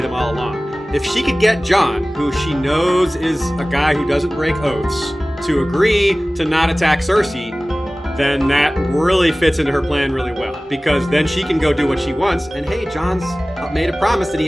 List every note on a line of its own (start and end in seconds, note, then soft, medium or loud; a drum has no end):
0.00 1.24 C4 medium
0.00 0.44 D4 medium
0.00 0.24 E4 medium
0.00 0.19 A4 medium
0.00 calabash click medium
0.18 0.56 D3 medium
0.18 1.06 F4 medium
0.18 0.74 A4 medium
0.18 calabash thump medium
0.35 0.88 G4 medium
0.35 calabash click medium
0.53 0.72 D4 medium
0.53 1.85 A4 medium
0.53 calabash click soft
0.73 1.09 D4 medium
0.73 calabash click medium
0.88 1.79 G4 medium
0.88 calabash thump medium
1.00 calabash click soft
1.06 2.14 F4 medium
1.06 1.45 F4 medium
1.06 calabash click medium
1.24 1.63 F3 medium
1.24 3.04 C4 medium
1.24 calabash thump medium
1.24 calabash click soft
1.44 calabash click medium
1.53 calabash click soft
1.62 2.17 G4 medium
1.62 calabash thump medium
1.71 calabash click soft
1.79 2.17 F4 medium
1.79 1.92 G4 medium
1.79 calabash click medium
1.92 2.03 G4 medium
1.97 calabash thump medium
1.97 calabash click soft
2.03 3.44 G4 medium
2.15 2.32 F4 medium
2.15 2.34 A4 medium
2.15 calabash click medium
2.32 2.71 D3 medium
2.32 2.67 F4 medium
2.32 2.89 A4 medium
2.32 calabash thump medium
2.51 3.04 D4 medium
2.51 calabash click medium
2.67 2.87 D4 medium
2.67 2.92 F4 medium
2.67 calabash thump medium
2.86 3.24 D4 medium
2.86 4.30 E4 medium
2.86 calabash click medium
3.05 4.73 D4 medium
3.05 calabash thump medium
3.15 calabash click soft
3.22 3.46 B3 medium
3.22 3.60 F4 medium
3.22 calabash click medium
3.40 3.78 F3 medium
3.40 3.94 C4 medium
3.40 calabash thump medium
3.40 calabash click soft
3.50 calabash click soft
3.59 calabash click medium
3.68 calabash click soft
3.77 4.31 G4 medium
3.77 calabash thump medium
3.86 calabash click soft
3.95 5.75 C4 medium
3.95 4.31 F4 medium
3.95 calabash click medium
4.13 calabash thump medium
4.13 calabash click soft
4.31 4.54 E4 medium
4.31 4.48 A4 medium
4.31 calabash click medium
4.48 4.85 D3 medium
4.48 4.83 F4 medium
4.48 5.02 A4 medium
4.48 calabash thump medium
4.66 6.07 G4 medium
4.66 calabash click medium
4.84 5.01 D4 medium
4.84 5.26 F4 medium
4.84 calabash thump medium
5.02 5.38 D4 medium
5.02 calabash click medium
5.20 5.44 E4 medium
5.20 calabash thump medium
5.29 calabash click soft
5.38 5.55 F4 medium
5.38 5.74 F4 medium
5.38 calabash click medium
5.56 5.92 F3 medium
5.56 7.07 F4 medium
5.56 calabash thump medium
5.74 calabash click medium
5.91 6.45 G4 medium
5.91 calabash thump medium
6.09 6.45 F4 medium
6.09 calabash click medium
6.27 calabash thump medium
6.46 6.81 A4 medium
6.46 calabash click medium
6.63 6.99 F3 medium
6.63 calabash thump medium
6.72 calabash click medium
6.99 7.52 B4 medium
6.99 calabash thump medium
6.99 calabash click soft
7.16 9.16 A3 medium
7.16 7.51 C4 medium
7.16 calabash click medium
7.52 7.70 C4 medium
7.52 7.88 F4 medium
7.61 calabash click medium
7.69 9.49 C4 medium
7.69 8.22 C5 medium
7.69 calabash thump medium
7.86 9.54 D4 medium
7.97 calabash click soft
8.04 8.41 C4 medium
8.04 8.46 E4 medium
8.04 calabash thump medium
8.04 calabash click soft
8.23 8.77 C5 medium
8.40 9.92 F4 medium
8.40 8.76 G4 medium
8.40 calabash thump medium
8.40 calabash click medium
8.58 9.99 G4 medium
8.58 8.94 F5 medium
8.76 9.12 F3 medium
8.76 10.08 A4 loud
8.76 calabash thump medium
8.85 calabash click soft
9.12 9.65 B4 medium
9.12 calabash thump medium
9.12 calabash click soft
9.29 9.64 C4 medium
9.29 calabash click medium
9.47 calabash thump medium
9.66 9.83 C4 medium
9.66 10.01 F4 medium
9.73 calabash click soft
9.82 10.35 C5 medium
9.82 calabash thump medium
10.09 calabash click soft
10.18 10.55 C4 medium
10.18 calabash thump medium
10.36 11.07 G4 medium
10.36 10.90 C5 medium
10.54 10.90 G4 medium
10.54 calabash click medium
10.72 11.08 F5 medium
10.89 11.25 F3 medium
10.89 12.41 F4 medium
10.89 calabash thump medium
10.99 calabash click soft
11.08 11.14 G4 medium
11.25 11.78 A4 medium
11.25 11.79 B4 medium
11.25 calabash thump medium
11.25 calabash click soft
11.42 11.77 C4 medium
11.42 calabash click medium
11.59 12.67 B4 medium
11.59 calabash thump medium
11.78 11.96 C4 medium
11.78 12.14 F4 medium
11.78 12.86 A4 medium
11.87 calabash click soft
11.96 13.37 G4 medium
11.96 12.50 C5 medium
11.96 calabash thump medium
12.23 calabash click soft
12.32 12.68 C4 medium
12.32 calabash thump medium
12.32 calabash click soft
12.51 13.04 C5 medium
12.67 13.03 G4 medium
12.67 13.28 B4 medium
12.67 calabash thump medium
12.67 calabash click medium
12.86 14.18 A4 medium
12.86 13.22 F5 medium
13.03 13.39 F3 medium
13.03 calabash thump medium
13.03 calabash click soft
13.12 calabash click soft
13.21 14.41 C5 loud
13.21 13.38 G5 medium
13.21 calabash click soft
13.30 13.47 F5 medium
13.39 13.56 E5 medium
13.39 calabash thump medium
13.48 13.65 D5 medium
13.56 13.92 C4 medium
13.56 13.74 E5 medium
13.56 calabash click medium
13.66 13.83 F5 medium
13.75 13.92 E5 medium
13.75 calabash thump medium
13.85 14.01 D5 medium
13.93 14.11 C4 medium
13.93 14.10 C5 medium
14.01 14.18 B4 medium
14.01 calabash click soft
14.10 14.46 G4 loud
14.10 14.27 C5 medium
14.10 calabash thump medium
14.20 14.37 D5 medium
14.28 14.45 C5 medium
14.28 calabash click soft
14.38 14.46 B4 medium
14.38 calabash click soft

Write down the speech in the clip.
them all along. If she could get Jon, who she knows is a guy who doesn't break oaths, to agree to not attack Cersei, then that really fits into her plan really well because then she can go do what she wants. And hey, Jon's made a promise that he